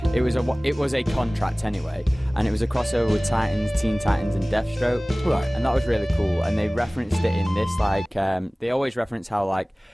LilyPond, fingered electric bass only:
\new Staff \with { instrumentName = "Fingered electric bass" } { \clef bass \time 12/8 \key d \minor \tempo 4. = 60 d,4. a,,4. c,4. g,,4. | a,,4. c,4. e,4. f,4. | }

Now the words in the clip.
It was a it was a contract anyway, and it was a crossover with Titans, Teen Titans, and Deathstroke. Right. and that was really cool. And they referenced it in this, like um, they always reference how like